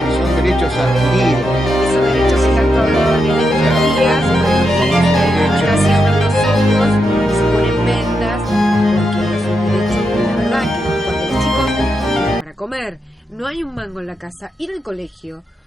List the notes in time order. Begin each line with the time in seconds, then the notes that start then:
0.00 C2 C3 G3 D4 D#4 A#4
0.13 D#4 C5
0.24 G3 D#4 F4 G4 D5
0.47 G3 D#4 G4 D#5
0.60 G#4 F5
0.71 B1 B2 G3 D4 B4 G5
0.85 C5 G#5
0.95 G3 D4 G4 B4 G5
1.18 G3 D4 G4 D#5
1.32 F4 D5
1.42 C2 C3 G3 D#4 C5
1.55 G4 D#5
1.65 G3 C4 D#4 F4 D5
1.88 G3 D#4 C5
2.01 G#4 F5
2.12 C2 C3 G3 D#4 G4 D#5
2.25 F4 D5
2.36 G3 C4 D#4 C5
2.57 G3 D4 D#4 A#4
2.70 D#4 C5
2.81 D#2 G3 D#4 A#4
2.94 F4 D5
3.04 G3 A#3 D#4 G4 D#5
3.27 G3 D#4 G#4 F5
3.39 A#4 G5
3.50 D#2 G3 D#4 C5 G#5
3.63 D5 A#5
3.73 G3 C4 D#4 D#5 C6
3.77 D#4
3.98 G3 D#4 C5 G#5
4.08 A#4 G5
4.20 F1 F2 G#3 C4 G#4 F5
4.32 A#4 G5
4.43 G#3 C4 G#4 C5 G#5
4.67 G#3 C4 D5 A#5
4.80 D#5 C6
4.90 F1 F2 G#3 D4 F5 D6
5.04 D5 A#5
5.13 G#3 D4 G#4 C5 G#5
5.37 G#3 D4 A#4 G5
5.48 G#4 F5
5.60 G1 G2 A#3 D#4 A#4
5.72 F4 D5
5.83 A#3 D#4 G4 D#5
6.07 A#3 D#4 G#4 F5
6.20 A#4 G5
6.31 G#1 G#2 G#3 C4 C5 G#5
6.44 D5 A#5
6.54 G#3 C4 F4 C5 G#5
6.68 A#4 G5
6.80 G#3 C4 G#4 F5
7.03 A#1 A#2 G3 D#4 A#4
7.28 G3 A#3 D#4
7.53 G3 D#4
7.76 A#1 A#2 F3 D4
7.99 F3 A#3 D4
8.25 F3 D4
8.44 G#3 C4 F4 G#5
8.48 G#1 G#2 G#3 F4 G#4
8.71 G#1 G#2 F3 G#4 C5
8.85 D#5
8.96 G#1 G#2 G#3 F4 G#4 F5
9.19 G#1 G#2 F3 G#4 C5 D#5
9.33 D5
9.43 G#1 G#2 G#3 F4 G#4 C5
9.66 G#1 G#2 F3 G#4 C5 D5
9.80 D#5
9.86 G#3 A#3 F4
9.90 A#1 A#2 A#3 F4 G#4 D5
10.05 C5
10.13 A#1 A#2 G#3 D4 A#4 D5
10.37 A#1 A#2 A#3 F4 G#4 D#5
10.51 F5
10.58 D#2 D#3 A#3 D#4 G4
10.63 G5
10.84 D#2 D#3 G3 G4 A#4
11.06 D#2 D#3 A#3 D#4 G4
11.28 C2 C3 G#3 C4 D#4 D#5
11.32 C3 C6
11.53 C2 C3 G#3 C4 C5
11.68 G5
11.78 C2 C3 C4 D#4 D#5 G#5
11.98 A#3 D4 G4 A#4
12.02 A#1 A#2 G3 D4 G5
12.16 F5
12.24 A#1 A#2 A#3 G4 D5 D#5